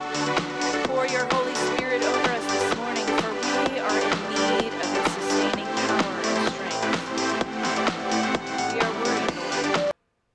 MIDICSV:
0, 0, Header, 1, 7, 480
1, 0, Start_track
1, 0, Key_signature, 1, "major"
1, 0, Tempo, 468750
1, 1828, Time_signature, 4, 2, 24, 8
1, 10149, End_track
2, 0, Start_track
2, 0, Title_t, "Vibraphone"
2, 0, Program_c, 0, 11
2, 9989, Note_on_c, 0, 74, 89
2, 10066, Note_off_c, 0, 74, 0
2, 10108, Note_on_c, 0, 74, 75
2, 10149, Note_off_c, 0, 74, 0
2, 10149, End_track
3, 0, Start_track
3, 0, Title_t, "Supersaw synth"
3, 0, Program_c, 1, 81
3, 0, Note_on_c, 1, 62, 77
3, 0, Note_on_c, 1, 66, 73
3, 0, Note_on_c, 1, 69, 90
3, 240, Note_off_c, 1, 62, 0
3, 240, Note_off_c, 1, 69, 0
3, 241, Note_off_c, 1, 66, 0
3, 270, Note_on_c, 1, 62, 92
3, 270, Note_on_c, 1, 66, 84
3, 270, Note_on_c, 1, 71, 98
3, 720, Note_off_c, 1, 62, 0
3, 720, Note_off_c, 1, 66, 0
3, 720, Note_off_c, 1, 71, 0
3, 750, Note_on_c, 1, 62, 98
3, 750, Note_on_c, 1, 66, 86
3, 751, Note_on_c, 1, 69, 107
3, 1080, Note_off_c, 1, 62, 0
3, 1081, Note_off_c, 1, 66, 0
3, 1081, Note_off_c, 1, 69, 0
3, 1351, Note_on_c, 1, 62, 104
3, 1351, Note_on_c, 1, 66, 91
3, 1351, Note_on_c, 1, 71, 111
3, 1561, Note_off_c, 1, 62, 0
3, 1561, Note_off_c, 1, 66, 0
3, 1561, Note_off_c, 1, 71, 0
3, 1591, Note_on_c, 1, 62, 77
3, 1591, Note_on_c, 1, 66, 75
3, 1591, Note_on_c, 1, 71, 86
3, 1801, Note_off_c, 1, 62, 0
3, 1801, Note_off_c, 1, 66, 0
3, 1801, Note_off_c, 1, 71, 0
3, 1829, Note_on_c, 1, 67, 69
3, 1829, Note_on_c, 1, 71, 88
3, 2160, Note_off_c, 1, 67, 0
3, 2160, Note_off_c, 1, 71, 0
3, 2189, Note_on_c, 1, 62, 92
3, 2189, Note_on_c, 1, 67, 80
3, 2190, Note_on_c, 1, 74, 107
3, 2640, Note_off_c, 1, 62, 0
3, 2640, Note_off_c, 1, 67, 0
3, 2640, Note_off_c, 1, 74, 0
3, 2668, Note_on_c, 1, 62, 96
3, 2668, Note_on_c, 1, 67, 85
3, 2668, Note_on_c, 1, 71, 110
3, 2999, Note_off_c, 1, 67, 0
3, 3000, Note_off_c, 1, 62, 0
3, 3000, Note_off_c, 1, 71, 0
3, 3148, Note_on_c, 1, 62, 100
3, 3148, Note_on_c, 1, 67, 88
3, 3148, Note_on_c, 1, 69, 105
3, 3359, Note_off_c, 1, 62, 0
3, 3359, Note_off_c, 1, 67, 0
3, 3359, Note_off_c, 1, 69, 0
3, 3389, Note_on_c, 1, 62, 100
3, 3389, Note_on_c, 1, 67, 95
3, 3389, Note_on_c, 1, 71, 117
3, 3720, Note_off_c, 1, 62, 0
3, 3720, Note_off_c, 1, 67, 0
3, 3720, Note_off_c, 1, 71, 0
3, 3749, Note_on_c, 1, 62, 78
3, 4080, Note_off_c, 1, 62, 0
3, 4109, Note_on_c, 1, 62, 91
3, 4109, Note_on_c, 1, 67, 83
3, 4109, Note_on_c, 1, 74, 102
3, 4560, Note_off_c, 1, 62, 0
3, 4560, Note_off_c, 1, 67, 0
3, 4560, Note_off_c, 1, 74, 0
3, 4588, Note_on_c, 1, 62, 101
3, 4589, Note_on_c, 1, 67, 86
3, 4589, Note_on_c, 1, 71, 104
3, 4919, Note_off_c, 1, 62, 0
3, 4920, Note_off_c, 1, 67, 0
3, 4920, Note_off_c, 1, 71, 0
3, 5068, Note_on_c, 1, 67, 90
3, 5069, Note_on_c, 1, 62, 97
3, 5069, Note_on_c, 1, 69, 112
3, 5280, Note_off_c, 1, 62, 0
3, 5280, Note_off_c, 1, 67, 0
3, 5280, Note_off_c, 1, 69, 0
3, 5309, Note_on_c, 1, 62, 99
3, 5309, Note_on_c, 1, 67, 95
3, 5309, Note_on_c, 1, 71, 107
3, 5640, Note_off_c, 1, 62, 0
3, 5640, Note_off_c, 1, 67, 0
3, 5640, Note_off_c, 1, 71, 0
3, 5669, Note_on_c, 1, 57, 77
3, 5669, Note_on_c, 1, 60, 72
3, 5669, Note_on_c, 1, 64, 71
3, 5669, Note_on_c, 1, 67, 73
3, 6000, Note_off_c, 1, 57, 0
3, 6000, Note_off_c, 1, 60, 0
3, 6000, Note_off_c, 1, 64, 0
3, 6000, Note_off_c, 1, 67, 0
3, 6028, Note_on_c, 1, 60, 86
3, 6028, Note_on_c, 1, 74, 100
3, 6029, Note_on_c, 1, 57, 93
3, 6029, Note_on_c, 1, 64, 82
3, 6029, Note_on_c, 1, 67, 85
3, 6479, Note_off_c, 1, 60, 0
3, 6480, Note_off_c, 1, 57, 0
3, 6480, Note_off_c, 1, 64, 0
3, 6480, Note_off_c, 1, 67, 0
3, 6480, Note_off_c, 1, 74, 0
3, 6509, Note_on_c, 1, 57, 95
3, 6509, Note_on_c, 1, 60, 87
3, 6509, Note_on_c, 1, 64, 83
3, 6509, Note_on_c, 1, 67, 87
3, 6509, Note_on_c, 1, 72, 107
3, 6840, Note_off_c, 1, 57, 0
3, 6840, Note_off_c, 1, 60, 0
3, 6840, Note_off_c, 1, 64, 0
3, 6840, Note_off_c, 1, 67, 0
3, 6840, Note_off_c, 1, 72, 0
3, 6988, Note_on_c, 1, 57, 94
3, 6988, Note_on_c, 1, 60, 86
3, 6988, Note_on_c, 1, 64, 92
3, 6988, Note_on_c, 1, 67, 89
3, 6988, Note_on_c, 1, 71, 107
3, 7199, Note_off_c, 1, 57, 0
3, 7199, Note_off_c, 1, 60, 0
3, 7199, Note_off_c, 1, 64, 0
3, 7199, Note_off_c, 1, 67, 0
3, 7199, Note_off_c, 1, 71, 0
3, 7229, Note_on_c, 1, 57, 105
3, 7229, Note_on_c, 1, 60, 88
3, 7229, Note_on_c, 1, 72, 113
3, 7230, Note_on_c, 1, 64, 92
3, 7230, Note_on_c, 1, 67, 94
3, 7560, Note_off_c, 1, 57, 0
3, 7560, Note_off_c, 1, 60, 0
3, 7560, Note_off_c, 1, 64, 0
3, 7560, Note_off_c, 1, 67, 0
3, 7560, Note_off_c, 1, 72, 0
3, 7588, Note_on_c, 1, 60, 73
3, 7588, Note_on_c, 1, 64, 70
3, 7589, Note_on_c, 1, 57, 79
3, 7589, Note_on_c, 1, 67, 72
3, 7919, Note_off_c, 1, 64, 0
3, 7920, Note_off_c, 1, 57, 0
3, 7920, Note_off_c, 1, 60, 0
3, 7920, Note_off_c, 1, 67, 0
3, 7950, Note_on_c, 1, 57, 95
3, 7950, Note_on_c, 1, 60, 81
3, 7950, Note_on_c, 1, 64, 86
3, 7950, Note_on_c, 1, 67, 83
3, 7950, Note_on_c, 1, 74, 96
3, 8400, Note_off_c, 1, 57, 0
3, 8400, Note_off_c, 1, 60, 0
3, 8400, Note_off_c, 1, 64, 0
3, 8400, Note_off_c, 1, 67, 0
3, 8400, Note_off_c, 1, 74, 0
3, 8428, Note_on_c, 1, 57, 101
3, 8428, Note_on_c, 1, 67, 89
3, 8428, Note_on_c, 1, 72, 103
3, 8429, Note_on_c, 1, 60, 91
3, 8429, Note_on_c, 1, 64, 86
3, 8759, Note_off_c, 1, 57, 0
3, 8760, Note_off_c, 1, 60, 0
3, 8760, Note_off_c, 1, 64, 0
3, 8760, Note_off_c, 1, 67, 0
3, 8760, Note_off_c, 1, 72, 0
3, 9029, Note_on_c, 1, 57, 101
3, 9029, Note_on_c, 1, 60, 94
3, 9030, Note_on_c, 1, 64, 93
3, 9030, Note_on_c, 1, 67, 98
3, 9030, Note_on_c, 1, 74, 115
3, 9240, Note_off_c, 1, 57, 0
3, 9240, Note_off_c, 1, 60, 0
3, 9240, Note_off_c, 1, 64, 0
3, 9240, Note_off_c, 1, 67, 0
3, 9240, Note_off_c, 1, 74, 0
3, 9268, Note_on_c, 1, 57, 76
3, 9268, Note_on_c, 1, 60, 74
3, 9268, Note_on_c, 1, 64, 76
3, 9268, Note_on_c, 1, 67, 77
3, 9268, Note_on_c, 1, 74, 88
3, 9479, Note_off_c, 1, 57, 0
3, 9479, Note_off_c, 1, 60, 0
3, 9479, Note_off_c, 1, 64, 0
3, 9479, Note_off_c, 1, 67, 0
3, 9479, Note_off_c, 1, 74, 0
3, 9509, Note_on_c, 1, 62, 78
3, 9509, Note_on_c, 1, 67, 75
3, 9840, Note_off_c, 1, 62, 0
3, 9840, Note_off_c, 1, 67, 0
3, 9869, Note_on_c, 1, 62, 92
3, 9869, Note_on_c, 1, 67, 80
3, 9869, Note_on_c, 1, 74, 102
3, 10149, Note_off_c, 1, 62, 0
3, 10149, Note_off_c, 1, 67, 0
3, 10149, Note_off_c, 1, 74, 0
3, 10149, End_track
4, 0, Start_track
4, 0, Title_t, "String section"
4, 0, Program_c, 2, 48
4, 0, Note_on_c, 2, 50, 76
4, 0, Note_on_c, 2, 54, 70
4, 0, Note_on_c, 2, 59, 68
4, 0, Note_on_c, 2, 66, 85
4, 1790, Note_off_c, 2, 54, 0
4, 1791, Note_off_c, 2, 66, 0
4, 1828, Note_on_c, 2, 67, 86
4, 1829, Note_on_c, 2, 55, 69
4, 5627, Note_off_c, 2, 59, 0
4, 5628, Note_off_c, 2, 50, 0
4, 5630, Note_off_c, 2, 55, 0
4, 5667, Note_on_c, 2, 52, 77
4, 5667, Note_on_c, 2, 57, 73
4, 5667, Note_on_c, 2, 60, 72
4, 7547, Note_off_c, 2, 67, 0
4, 7587, Note_on_c, 2, 78, 86
4, 9469, Note_off_c, 2, 52, 0
4, 9469, Note_off_c, 2, 57, 0
4, 9469, Note_off_c, 2, 60, 0
4, 9488, Note_off_c, 2, 78, 0
4, 9507, Note_on_c, 2, 50, 76
4, 9508, Note_on_c, 2, 55, 74
4, 9508, Note_on_c, 2, 59, 72
4, 9508, Note_on_c, 2, 67, 84
4, 10149, Note_off_c, 2, 50, 0
4, 10149, Note_off_c, 2, 55, 0
4, 10149, Note_off_c, 2, 59, 0
4, 10149, Note_off_c, 2, 67, 0
4, 10149, End_track
5, 0, Start_track
5, 0, Title_t, "Analog synth bass"
5, 0, Program_c, 3, 38
5, 148, Note_on_c, 3, 38, 91
5, 332, Note_off_c, 3, 38, 0
5, 388, Note_on_c, 3, 38, 101
5, 572, Note_off_c, 3, 38, 0
5, 629, Note_on_c, 3, 26, 93
5, 813, Note_off_c, 3, 26, 0
5, 868, Note_on_c, 3, 38, 85
5, 1052, Note_off_c, 3, 38, 0
5, 1109, Note_on_c, 3, 38, 83
5, 1293, Note_off_c, 3, 38, 0
5, 1348, Note_on_c, 3, 38, 83
5, 1532, Note_off_c, 3, 38, 0
5, 1588, Note_on_c, 3, 38, 84
5, 1772, Note_off_c, 3, 38, 0
5, 1828, Note_on_c, 3, 31, 101
5, 1920, Note_off_c, 3, 31, 0
5, 2068, Note_on_c, 3, 31, 90
5, 2252, Note_off_c, 3, 31, 0
5, 2308, Note_on_c, 3, 31, 101
5, 2492, Note_off_c, 3, 31, 0
5, 2550, Note_on_c, 3, 43, 94
5, 2733, Note_off_c, 3, 43, 0
5, 2788, Note_on_c, 3, 31, 88
5, 2972, Note_off_c, 3, 31, 0
5, 3028, Note_on_c, 3, 31, 90
5, 3212, Note_off_c, 3, 31, 0
5, 3268, Note_on_c, 3, 31, 107
5, 3453, Note_off_c, 3, 31, 0
5, 3506, Note_on_c, 3, 31, 98
5, 3691, Note_off_c, 3, 31, 0
5, 3747, Note_on_c, 3, 31, 99
5, 3840, Note_off_c, 3, 31, 0
5, 3988, Note_on_c, 3, 31, 93
5, 4172, Note_off_c, 3, 31, 0
5, 4227, Note_on_c, 3, 31, 97
5, 4412, Note_off_c, 3, 31, 0
5, 4466, Note_on_c, 3, 43, 96
5, 4651, Note_off_c, 3, 43, 0
5, 4706, Note_on_c, 3, 31, 80
5, 4892, Note_off_c, 3, 31, 0
5, 4947, Note_on_c, 3, 31, 90
5, 5132, Note_off_c, 3, 31, 0
5, 5187, Note_on_c, 3, 31, 111
5, 5372, Note_off_c, 3, 31, 0
5, 5426, Note_on_c, 3, 31, 102
5, 5612, Note_off_c, 3, 31, 0
5, 5668, Note_on_c, 3, 33, 99
5, 5760, Note_off_c, 3, 33, 0
5, 5907, Note_on_c, 3, 33, 92
5, 6092, Note_off_c, 3, 33, 0
5, 6147, Note_on_c, 3, 33, 102
5, 6332, Note_off_c, 3, 33, 0
5, 6388, Note_on_c, 3, 45, 96
5, 6572, Note_off_c, 3, 45, 0
5, 6627, Note_on_c, 3, 33, 88
5, 6812, Note_off_c, 3, 33, 0
5, 6867, Note_on_c, 3, 33, 85
5, 7052, Note_off_c, 3, 33, 0
5, 7108, Note_on_c, 3, 33, 106
5, 7292, Note_off_c, 3, 33, 0
5, 7347, Note_on_c, 3, 33, 100
5, 7532, Note_off_c, 3, 33, 0
5, 7588, Note_on_c, 3, 33, 102
5, 7680, Note_off_c, 3, 33, 0
5, 7827, Note_on_c, 3, 33, 93
5, 8012, Note_off_c, 3, 33, 0
5, 8068, Note_on_c, 3, 33, 104
5, 8252, Note_off_c, 3, 33, 0
5, 8308, Note_on_c, 3, 45, 99
5, 8492, Note_off_c, 3, 45, 0
5, 8547, Note_on_c, 3, 33, 84
5, 8732, Note_off_c, 3, 33, 0
5, 8789, Note_on_c, 3, 33, 93
5, 8973, Note_off_c, 3, 33, 0
5, 9027, Note_on_c, 3, 33, 88
5, 9212, Note_off_c, 3, 33, 0
5, 9269, Note_on_c, 3, 33, 82
5, 9453, Note_off_c, 3, 33, 0
5, 9507, Note_on_c, 3, 31, 99
5, 9600, Note_off_c, 3, 31, 0
5, 9747, Note_on_c, 3, 31, 89
5, 9932, Note_off_c, 3, 31, 0
5, 9987, Note_on_c, 3, 31, 101
5, 10149, Note_off_c, 3, 31, 0
5, 10149, End_track
6, 0, Start_track
6, 0, Title_t, "Swell"
6, 0, Program_c, 4, 103
6, 8548, Note_on_c, 4, 60, 63
6, 9508, Note_off_c, 4, 60, 0
6, 10149, End_track
7, 0, Start_track
7, 0, Title_t, "Drums"
7, 29, Note_on_c, 9, 42, 25
7, 131, Note_off_c, 9, 42, 0
7, 148, Note_on_c, 9, 46, 113
7, 251, Note_off_c, 9, 46, 0
7, 269, Note_on_c, 9, 42, 53
7, 371, Note_off_c, 9, 42, 0
7, 386, Note_on_c, 9, 38, 125
7, 388, Note_on_c, 9, 36, 127
7, 389, Note_on_c, 9, 42, 54
7, 489, Note_off_c, 9, 38, 0
7, 490, Note_off_c, 9, 36, 0
7, 491, Note_off_c, 9, 42, 0
7, 510, Note_on_c, 9, 42, 27
7, 612, Note_off_c, 9, 42, 0
7, 629, Note_on_c, 9, 46, 109
7, 731, Note_off_c, 9, 46, 0
7, 749, Note_on_c, 9, 42, 51
7, 851, Note_off_c, 9, 42, 0
7, 868, Note_on_c, 9, 36, 127
7, 869, Note_on_c, 9, 42, 51
7, 970, Note_off_c, 9, 36, 0
7, 971, Note_off_c, 9, 42, 0
7, 989, Note_on_c, 9, 42, 27
7, 1092, Note_off_c, 9, 42, 0
7, 1109, Note_on_c, 9, 46, 116
7, 1211, Note_off_c, 9, 46, 0
7, 1229, Note_on_c, 9, 42, 51
7, 1331, Note_off_c, 9, 42, 0
7, 1346, Note_on_c, 9, 38, 120
7, 1348, Note_on_c, 9, 36, 119
7, 1349, Note_on_c, 9, 42, 51
7, 1449, Note_off_c, 9, 38, 0
7, 1450, Note_off_c, 9, 36, 0
7, 1451, Note_off_c, 9, 42, 0
7, 1469, Note_on_c, 9, 42, 25
7, 1571, Note_off_c, 9, 42, 0
7, 1588, Note_on_c, 9, 46, 107
7, 1691, Note_off_c, 9, 46, 0
7, 1709, Note_on_c, 9, 42, 53
7, 1812, Note_off_c, 9, 42, 0
7, 1828, Note_on_c, 9, 36, 111
7, 1829, Note_on_c, 9, 42, 49
7, 1930, Note_off_c, 9, 36, 0
7, 1932, Note_off_c, 9, 42, 0
7, 1948, Note_on_c, 9, 42, 25
7, 2051, Note_off_c, 9, 42, 0
7, 2069, Note_on_c, 9, 46, 112
7, 2171, Note_off_c, 9, 46, 0
7, 2189, Note_on_c, 9, 42, 53
7, 2291, Note_off_c, 9, 42, 0
7, 2307, Note_on_c, 9, 38, 124
7, 2308, Note_on_c, 9, 36, 127
7, 2309, Note_on_c, 9, 42, 52
7, 2409, Note_off_c, 9, 38, 0
7, 2410, Note_off_c, 9, 36, 0
7, 2411, Note_off_c, 9, 42, 0
7, 2429, Note_on_c, 9, 42, 27
7, 2531, Note_off_c, 9, 42, 0
7, 2548, Note_on_c, 9, 46, 106
7, 2651, Note_off_c, 9, 46, 0
7, 2669, Note_on_c, 9, 42, 53
7, 2772, Note_off_c, 9, 42, 0
7, 2787, Note_on_c, 9, 38, 62
7, 2788, Note_on_c, 9, 36, 124
7, 2789, Note_on_c, 9, 42, 55
7, 2889, Note_off_c, 9, 38, 0
7, 2890, Note_off_c, 9, 36, 0
7, 2891, Note_off_c, 9, 42, 0
7, 2909, Note_on_c, 9, 42, 25
7, 3012, Note_off_c, 9, 42, 0
7, 3029, Note_on_c, 9, 46, 113
7, 3131, Note_off_c, 9, 46, 0
7, 3149, Note_on_c, 9, 42, 53
7, 3252, Note_off_c, 9, 42, 0
7, 3266, Note_on_c, 9, 38, 114
7, 3268, Note_on_c, 9, 36, 119
7, 3268, Note_on_c, 9, 42, 49
7, 3368, Note_off_c, 9, 38, 0
7, 3370, Note_off_c, 9, 36, 0
7, 3371, Note_off_c, 9, 42, 0
7, 3388, Note_on_c, 9, 42, 27
7, 3491, Note_off_c, 9, 42, 0
7, 3509, Note_on_c, 9, 46, 109
7, 3611, Note_off_c, 9, 46, 0
7, 3629, Note_on_c, 9, 42, 51
7, 3731, Note_off_c, 9, 42, 0
7, 3747, Note_on_c, 9, 36, 111
7, 3748, Note_on_c, 9, 42, 54
7, 3850, Note_off_c, 9, 36, 0
7, 3850, Note_off_c, 9, 42, 0
7, 3867, Note_on_c, 9, 42, 26
7, 3970, Note_off_c, 9, 42, 0
7, 3987, Note_on_c, 9, 46, 103
7, 4089, Note_off_c, 9, 46, 0
7, 4107, Note_on_c, 9, 42, 55
7, 4210, Note_off_c, 9, 42, 0
7, 4226, Note_on_c, 9, 38, 119
7, 4227, Note_on_c, 9, 36, 122
7, 4228, Note_on_c, 9, 42, 53
7, 4328, Note_off_c, 9, 38, 0
7, 4330, Note_off_c, 9, 36, 0
7, 4330, Note_off_c, 9, 42, 0
7, 4347, Note_on_c, 9, 42, 27
7, 4450, Note_off_c, 9, 42, 0
7, 4467, Note_on_c, 9, 46, 110
7, 4569, Note_off_c, 9, 46, 0
7, 4587, Note_on_c, 9, 42, 53
7, 4690, Note_off_c, 9, 42, 0
7, 4707, Note_on_c, 9, 36, 123
7, 4707, Note_on_c, 9, 42, 56
7, 4809, Note_off_c, 9, 36, 0
7, 4809, Note_off_c, 9, 42, 0
7, 4827, Note_on_c, 9, 42, 28
7, 4929, Note_off_c, 9, 42, 0
7, 4947, Note_on_c, 9, 46, 106
7, 5049, Note_off_c, 9, 46, 0
7, 5067, Note_on_c, 9, 42, 52
7, 5170, Note_off_c, 9, 42, 0
7, 5185, Note_on_c, 9, 38, 114
7, 5187, Note_on_c, 9, 36, 117
7, 5187, Note_on_c, 9, 42, 52
7, 5288, Note_off_c, 9, 38, 0
7, 5290, Note_off_c, 9, 36, 0
7, 5290, Note_off_c, 9, 42, 0
7, 5307, Note_on_c, 9, 42, 27
7, 5410, Note_off_c, 9, 42, 0
7, 5427, Note_on_c, 9, 46, 109
7, 5529, Note_off_c, 9, 46, 0
7, 5547, Note_on_c, 9, 42, 54
7, 5649, Note_off_c, 9, 42, 0
7, 5667, Note_on_c, 9, 36, 106
7, 5667, Note_on_c, 9, 42, 57
7, 5770, Note_off_c, 9, 36, 0
7, 5770, Note_off_c, 9, 42, 0
7, 5788, Note_on_c, 9, 42, 26
7, 5890, Note_off_c, 9, 42, 0
7, 5907, Note_on_c, 9, 46, 107
7, 6009, Note_off_c, 9, 46, 0
7, 6027, Note_on_c, 9, 42, 53
7, 6130, Note_off_c, 9, 42, 0
7, 6145, Note_on_c, 9, 38, 123
7, 6147, Note_on_c, 9, 36, 118
7, 6147, Note_on_c, 9, 42, 56
7, 6247, Note_off_c, 9, 38, 0
7, 6250, Note_off_c, 9, 36, 0
7, 6250, Note_off_c, 9, 42, 0
7, 6267, Note_on_c, 9, 42, 28
7, 6370, Note_off_c, 9, 42, 0
7, 6387, Note_on_c, 9, 46, 100
7, 6490, Note_off_c, 9, 46, 0
7, 6508, Note_on_c, 9, 42, 54
7, 6611, Note_off_c, 9, 42, 0
7, 6626, Note_on_c, 9, 38, 62
7, 6628, Note_on_c, 9, 36, 121
7, 6628, Note_on_c, 9, 42, 58
7, 6728, Note_off_c, 9, 38, 0
7, 6730, Note_off_c, 9, 36, 0
7, 6731, Note_off_c, 9, 42, 0
7, 6749, Note_on_c, 9, 42, 29
7, 6851, Note_off_c, 9, 42, 0
7, 6868, Note_on_c, 9, 46, 104
7, 6971, Note_off_c, 9, 46, 0
7, 6988, Note_on_c, 9, 42, 54
7, 7091, Note_off_c, 9, 42, 0
7, 7107, Note_on_c, 9, 38, 113
7, 7108, Note_on_c, 9, 36, 112
7, 7109, Note_on_c, 9, 42, 54
7, 7209, Note_off_c, 9, 38, 0
7, 7210, Note_off_c, 9, 36, 0
7, 7211, Note_off_c, 9, 42, 0
7, 7229, Note_on_c, 9, 42, 29
7, 7331, Note_off_c, 9, 42, 0
7, 7349, Note_on_c, 9, 46, 105
7, 7451, Note_off_c, 9, 46, 0
7, 7470, Note_on_c, 9, 42, 58
7, 7572, Note_off_c, 9, 42, 0
7, 7588, Note_on_c, 9, 36, 106
7, 7589, Note_on_c, 9, 42, 55
7, 7690, Note_off_c, 9, 36, 0
7, 7692, Note_off_c, 9, 42, 0
7, 7710, Note_on_c, 9, 42, 27
7, 7812, Note_off_c, 9, 42, 0
7, 7828, Note_on_c, 9, 38, 63
7, 7830, Note_on_c, 9, 46, 113
7, 7930, Note_off_c, 9, 38, 0
7, 7933, Note_off_c, 9, 46, 0
7, 7949, Note_on_c, 9, 42, 56
7, 8052, Note_off_c, 9, 42, 0
7, 8067, Note_on_c, 9, 38, 127
7, 8068, Note_on_c, 9, 36, 123
7, 8070, Note_on_c, 9, 42, 60
7, 8170, Note_off_c, 9, 36, 0
7, 8170, Note_off_c, 9, 38, 0
7, 8172, Note_off_c, 9, 42, 0
7, 8190, Note_on_c, 9, 42, 28
7, 8293, Note_off_c, 9, 42, 0
7, 8310, Note_on_c, 9, 46, 104
7, 8412, Note_off_c, 9, 46, 0
7, 8430, Note_on_c, 9, 42, 57
7, 8532, Note_off_c, 9, 42, 0
7, 8548, Note_on_c, 9, 36, 122
7, 8549, Note_on_c, 9, 42, 59
7, 8650, Note_off_c, 9, 36, 0
7, 8652, Note_off_c, 9, 42, 0
7, 8670, Note_on_c, 9, 46, 61
7, 8772, Note_off_c, 9, 46, 0
7, 8789, Note_on_c, 9, 46, 103
7, 8892, Note_off_c, 9, 46, 0
7, 8909, Note_on_c, 9, 42, 55
7, 9011, Note_off_c, 9, 42, 0
7, 9026, Note_on_c, 9, 38, 122
7, 9028, Note_on_c, 9, 36, 116
7, 9029, Note_on_c, 9, 42, 55
7, 9129, Note_off_c, 9, 38, 0
7, 9130, Note_off_c, 9, 36, 0
7, 9131, Note_off_c, 9, 42, 0
7, 9149, Note_on_c, 9, 42, 28
7, 9251, Note_off_c, 9, 42, 0
7, 9268, Note_on_c, 9, 46, 110
7, 9371, Note_off_c, 9, 46, 0
7, 9388, Note_on_c, 9, 42, 60
7, 9491, Note_off_c, 9, 42, 0
7, 9507, Note_on_c, 9, 36, 112
7, 9508, Note_on_c, 9, 42, 58
7, 9508, Note_on_c, 9, 49, 79
7, 9610, Note_off_c, 9, 36, 0
7, 9610, Note_off_c, 9, 42, 0
7, 9610, Note_off_c, 9, 49, 0
7, 9629, Note_on_c, 9, 42, 27
7, 9731, Note_off_c, 9, 42, 0
7, 9748, Note_on_c, 9, 46, 107
7, 9850, Note_off_c, 9, 46, 0
7, 9868, Note_on_c, 9, 42, 58
7, 9971, Note_off_c, 9, 42, 0
7, 9986, Note_on_c, 9, 38, 127
7, 9987, Note_on_c, 9, 36, 126
7, 9989, Note_on_c, 9, 42, 61
7, 10089, Note_off_c, 9, 38, 0
7, 10090, Note_off_c, 9, 36, 0
7, 10091, Note_off_c, 9, 42, 0
7, 10109, Note_on_c, 9, 42, 30
7, 10149, Note_off_c, 9, 42, 0
7, 10149, End_track
0, 0, End_of_file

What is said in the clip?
Pour your Holy Spirit over us this morning, for we are in need of its sustaining power and strength. We are worried, Lord,